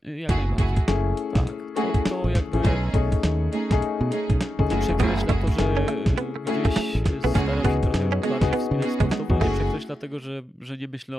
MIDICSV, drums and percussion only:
0, 0, Header, 1, 2, 480
1, 0, Start_track
1, 0, Tempo, 588235
1, 238, Time_signature, 4, 2, 24, 8
1, 8424, End_track
2, 0, Start_track
2, 0, Title_t, "Drums"
2, 237, Note_on_c, 9, 36, 112
2, 237, Note_on_c, 9, 42, 70
2, 318, Note_off_c, 9, 42, 0
2, 319, Note_off_c, 9, 36, 0
2, 474, Note_on_c, 9, 36, 97
2, 476, Note_on_c, 9, 42, 71
2, 556, Note_off_c, 9, 36, 0
2, 558, Note_off_c, 9, 42, 0
2, 624, Note_on_c, 9, 42, 56
2, 627, Note_on_c, 9, 36, 95
2, 706, Note_off_c, 9, 42, 0
2, 708, Note_off_c, 9, 36, 0
2, 717, Note_on_c, 9, 38, 113
2, 717, Note_on_c, 9, 42, 75
2, 798, Note_off_c, 9, 38, 0
2, 799, Note_off_c, 9, 42, 0
2, 957, Note_on_c, 9, 42, 77
2, 1039, Note_off_c, 9, 42, 0
2, 1104, Note_on_c, 9, 36, 91
2, 1105, Note_on_c, 9, 38, 67
2, 1105, Note_on_c, 9, 42, 59
2, 1186, Note_off_c, 9, 36, 0
2, 1186, Note_off_c, 9, 42, 0
2, 1187, Note_off_c, 9, 38, 0
2, 1200, Note_on_c, 9, 42, 69
2, 1282, Note_off_c, 9, 42, 0
2, 1440, Note_on_c, 9, 42, 89
2, 1522, Note_off_c, 9, 42, 0
2, 1586, Note_on_c, 9, 36, 90
2, 1586, Note_on_c, 9, 42, 53
2, 1667, Note_off_c, 9, 36, 0
2, 1668, Note_off_c, 9, 42, 0
2, 1677, Note_on_c, 9, 38, 100
2, 1677, Note_on_c, 9, 42, 77
2, 1758, Note_off_c, 9, 38, 0
2, 1758, Note_off_c, 9, 42, 0
2, 1918, Note_on_c, 9, 36, 87
2, 1918, Note_on_c, 9, 38, 72
2, 1919, Note_on_c, 9, 42, 87
2, 1999, Note_off_c, 9, 38, 0
2, 2000, Note_off_c, 9, 36, 0
2, 2000, Note_off_c, 9, 42, 0
2, 2067, Note_on_c, 9, 42, 48
2, 2149, Note_off_c, 9, 42, 0
2, 2159, Note_on_c, 9, 36, 123
2, 2159, Note_on_c, 9, 42, 74
2, 2240, Note_off_c, 9, 36, 0
2, 2240, Note_off_c, 9, 42, 0
2, 2396, Note_on_c, 9, 36, 97
2, 2399, Note_on_c, 9, 42, 66
2, 2478, Note_off_c, 9, 36, 0
2, 2480, Note_off_c, 9, 42, 0
2, 2546, Note_on_c, 9, 42, 59
2, 2548, Note_on_c, 9, 36, 91
2, 2628, Note_off_c, 9, 42, 0
2, 2630, Note_off_c, 9, 36, 0
2, 2639, Note_on_c, 9, 38, 124
2, 2639, Note_on_c, 9, 42, 74
2, 2720, Note_off_c, 9, 38, 0
2, 2721, Note_off_c, 9, 42, 0
2, 2878, Note_on_c, 9, 42, 76
2, 2959, Note_off_c, 9, 42, 0
2, 3025, Note_on_c, 9, 36, 91
2, 3026, Note_on_c, 9, 42, 60
2, 3027, Note_on_c, 9, 38, 68
2, 3107, Note_off_c, 9, 36, 0
2, 3107, Note_off_c, 9, 42, 0
2, 3108, Note_off_c, 9, 38, 0
2, 3120, Note_on_c, 9, 42, 68
2, 3201, Note_off_c, 9, 42, 0
2, 3360, Note_on_c, 9, 42, 89
2, 3441, Note_off_c, 9, 42, 0
2, 3506, Note_on_c, 9, 36, 96
2, 3506, Note_on_c, 9, 42, 55
2, 3587, Note_off_c, 9, 42, 0
2, 3588, Note_off_c, 9, 36, 0
2, 3595, Note_on_c, 9, 38, 108
2, 3595, Note_on_c, 9, 42, 73
2, 3677, Note_off_c, 9, 38, 0
2, 3677, Note_off_c, 9, 42, 0
2, 3745, Note_on_c, 9, 36, 91
2, 3827, Note_off_c, 9, 36, 0
2, 3836, Note_on_c, 9, 38, 66
2, 3837, Note_on_c, 9, 42, 81
2, 3918, Note_off_c, 9, 38, 0
2, 3919, Note_off_c, 9, 42, 0
2, 3986, Note_on_c, 9, 42, 48
2, 4068, Note_off_c, 9, 42, 0
2, 4077, Note_on_c, 9, 42, 71
2, 4078, Note_on_c, 9, 36, 113
2, 4158, Note_off_c, 9, 42, 0
2, 4160, Note_off_c, 9, 36, 0
2, 4316, Note_on_c, 9, 36, 100
2, 4316, Note_on_c, 9, 42, 67
2, 4397, Note_off_c, 9, 36, 0
2, 4398, Note_off_c, 9, 42, 0
2, 4465, Note_on_c, 9, 42, 54
2, 4468, Note_on_c, 9, 36, 90
2, 4547, Note_off_c, 9, 42, 0
2, 4550, Note_off_c, 9, 36, 0
2, 4557, Note_on_c, 9, 38, 110
2, 4558, Note_on_c, 9, 42, 69
2, 4639, Note_off_c, 9, 38, 0
2, 4640, Note_off_c, 9, 42, 0
2, 4798, Note_on_c, 9, 42, 80
2, 4880, Note_off_c, 9, 42, 0
2, 4945, Note_on_c, 9, 36, 94
2, 4946, Note_on_c, 9, 42, 53
2, 4947, Note_on_c, 9, 38, 67
2, 5027, Note_off_c, 9, 36, 0
2, 5028, Note_off_c, 9, 38, 0
2, 5028, Note_off_c, 9, 42, 0
2, 5040, Note_on_c, 9, 42, 63
2, 5121, Note_off_c, 9, 42, 0
2, 5279, Note_on_c, 9, 42, 93
2, 5360, Note_off_c, 9, 42, 0
2, 5425, Note_on_c, 9, 42, 57
2, 5426, Note_on_c, 9, 36, 98
2, 5506, Note_off_c, 9, 42, 0
2, 5508, Note_off_c, 9, 36, 0
2, 5516, Note_on_c, 9, 38, 100
2, 5516, Note_on_c, 9, 42, 72
2, 5598, Note_off_c, 9, 38, 0
2, 5598, Note_off_c, 9, 42, 0
2, 5756, Note_on_c, 9, 38, 64
2, 5758, Note_on_c, 9, 36, 84
2, 5758, Note_on_c, 9, 42, 85
2, 5838, Note_off_c, 9, 38, 0
2, 5839, Note_off_c, 9, 42, 0
2, 5840, Note_off_c, 9, 36, 0
2, 5906, Note_on_c, 9, 42, 46
2, 5987, Note_off_c, 9, 42, 0
2, 5998, Note_on_c, 9, 42, 71
2, 5999, Note_on_c, 9, 36, 113
2, 6080, Note_off_c, 9, 42, 0
2, 6081, Note_off_c, 9, 36, 0
2, 6236, Note_on_c, 9, 36, 96
2, 6238, Note_on_c, 9, 42, 70
2, 6318, Note_off_c, 9, 36, 0
2, 6320, Note_off_c, 9, 42, 0
2, 6386, Note_on_c, 9, 42, 58
2, 6389, Note_on_c, 9, 36, 102
2, 6468, Note_off_c, 9, 42, 0
2, 6470, Note_off_c, 9, 36, 0
2, 6478, Note_on_c, 9, 38, 107
2, 6479, Note_on_c, 9, 42, 76
2, 6560, Note_off_c, 9, 38, 0
2, 6561, Note_off_c, 9, 42, 0
2, 6719, Note_on_c, 9, 42, 76
2, 6801, Note_off_c, 9, 42, 0
2, 6865, Note_on_c, 9, 36, 90
2, 6866, Note_on_c, 9, 42, 57
2, 6867, Note_on_c, 9, 38, 73
2, 6947, Note_off_c, 9, 36, 0
2, 6948, Note_off_c, 9, 42, 0
2, 6949, Note_off_c, 9, 38, 0
2, 6960, Note_on_c, 9, 42, 66
2, 7041, Note_off_c, 9, 42, 0
2, 7200, Note_on_c, 9, 42, 90
2, 7281, Note_off_c, 9, 42, 0
2, 7345, Note_on_c, 9, 42, 53
2, 7346, Note_on_c, 9, 36, 102
2, 7426, Note_off_c, 9, 42, 0
2, 7428, Note_off_c, 9, 36, 0
2, 7437, Note_on_c, 9, 38, 105
2, 7437, Note_on_c, 9, 42, 74
2, 7518, Note_off_c, 9, 38, 0
2, 7518, Note_off_c, 9, 42, 0
2, 7586, Note_on_c, 9, 36, 93
2, 7667, Note_off_c, 9, 36, 0
2, 7679, Note_on_c, 9, 36, 103
2, 7679, Note_on_c, 9, 49, 88
2, 7760, Note_off_c, 9, 36, 0
2, 7760, Note_off_c, 9, 49, 0
2, 8424, End_track
0, 0, End_of_file